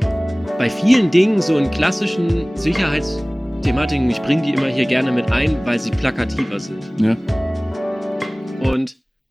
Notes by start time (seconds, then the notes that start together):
Already playing: F#4
0.00 E2 E3 G3 A3 B3 D4 A4 E5, kick, closed hi-hat, shaker
0.06 F#4
0.28 shaker
0.44 G3 A3 D4, shaker
0.49 F#4 D5
0.74 shaker
0.93 cross-stick, closed hi-hat, shaker
1.20 shaker
1.36 G3 A3 D4 B4, shaker
1.42 F#4
1.64 D2, shaker
1.84 A4, closed hi-hat, shaker
2.09 shaker
2.29 kick, shaker
2.55 A1 G4, shaker
2.71 A1 C#3 G3 A#3 C#4 A4, cross-stick, closed hi-hat, shaker
2.76 E4 A4
3.00 shaker
3.18 shaker
3.62 D2 D3 F#3 A3 C#4 F#5, kick, closed hi-hat, shaker
3.66 E4 F#5
3.91 shaker
4.08 F#3 A3 C#4 E5, shaker
4.14 F#4
4.38 shaker
4.56 D5, cross-stick, closed hi-hat, shaker
4.83 shaker
4.98 F#3 A3 C#4, shaker
5.03 F#4 C#5
5.27 C#2, kick, shaker
5.47 kick, closed hi-hat, shaker
5.73 shaker
5.93 kick, shaker
6.19 D2, shaker
6.37 cross-stick, closed hi-hat, shaker
6.63 shaker
6.81 shaker
7.27 E2 E3 G3 A3 B3 D4 A4 E5, kick, closed hi-hat, shaker
7.32 F#4
7.55 shaker
7.71 G3 A3 D4, shaker
7.76 F#4 D5
7.83 G4
8.01 shaker
8.20 cross-stick, closed hi-hat, shaker
8.47 shaker
8.62 G3 A3 D4 B4, kick, shaker
8.68 F#4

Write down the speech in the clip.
bei vielen Dingen, so in klassischen Sicherheitsthematiken, ich bringe die immer hier gerne mit ein, weil sie plakativer sind. Ja, Und